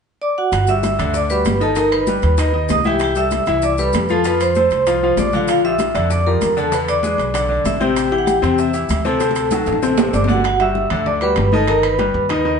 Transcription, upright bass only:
0.52 G1
0.99 D2
1.46 G1
2.23 D#2
2.69 C2
3.47 C2
3.94 F2
4.71 C2
5.17 A#1
5.95 F2
6.42 E2
7.18 B1
7.64 A1
8.42 E2
8.89 D2
9.66 A1
10.13 G1
10.90 D2
11.37 G1
12.14 D#2

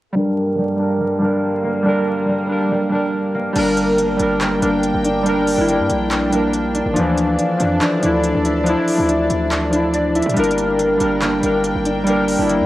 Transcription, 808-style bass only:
3.56 G1
4.20 G1
4.62 G1
4.94 G1
5.58 G1
5.79 G2
5.90 A#1
6.86 G1
6.96 D2
7.60 F2
8.03 D2
8.35 D2
8.98 D2
9.30 D2
10.26 A2
10.37 G1
11.01 G1
11.43 G1
11.75 G1
12.39 G1
12.60 G2

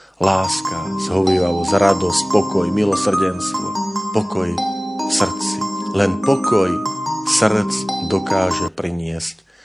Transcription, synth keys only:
0.23 C3
0.44 D#3
0.65 C3
0.86 G3
1.06 C3
1.27 C4
1.68 D#4
1.89 C3
2.10 D#3
2.30 C3
2.51 G3
2.72 C3
2.92 C4
3.34 D#4
3.54 G#2
3.75 G3
3.96 G#2
4.16 G#3
4.37 G#2
4.58 C4
4.99 D#4
5.20 G#2
5.41 G3
5.61 G#2
5.82 G#3
6.03 G#2
6.23 C4
6.65 D#4
6.86 C3
7.06 D#3
7.27 C3
7.48 G3
7.68 C3
7.89 C4
8.30 D#4
8.51 C3

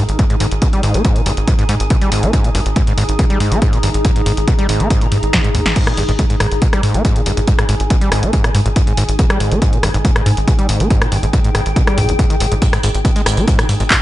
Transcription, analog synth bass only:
0.09 G#1
0.40 G#1
0.52 G#1
0.83 G#1
0.94 G#1
1.26 G#1
1.37 G#1
1.69 G#2
1.80 G#1
2.12 G#1
2.23 G#1
2.55 G#1
2.66 G#1
2.98 G#1
3.09 G#1
3.40 G#2
3.52 G#1
3.83 G#1
3.94 G#1
4.26 G#1
4.37 G#1
4.69 G#1
4.80 G#1
5.12 G#2
5.23 G#1
5.55 D#2
5.66 G#1
5.98 G#1
6.09 G#1
6.40 G#1
6.52 G#1
6.83 G#2
6.95 G#1
7.26 G#1
7.37 G#1
7.69 G#1
7.80 G#1
8.12 G#1
8.23 G#1
8.55 G#2
8.66 G#1
8.97 G#1
9.09 G#1
9.40 G#1
9.52 G#1
9.83 G#1
9.95 G#1
10.26 G#2
10.37 G#1
10.69 G#1
10.80 G#1
11.12 G#1
11.23 G#1
11.55 G#1
11.66 G#1
11.98 G#2
12.09 G#1
12.41 G#1
12.52 G#1
12.84 G#1
12.95 G#1
13.26 G#1
13.37 G#1
13.69 G#2
13.80 G#1

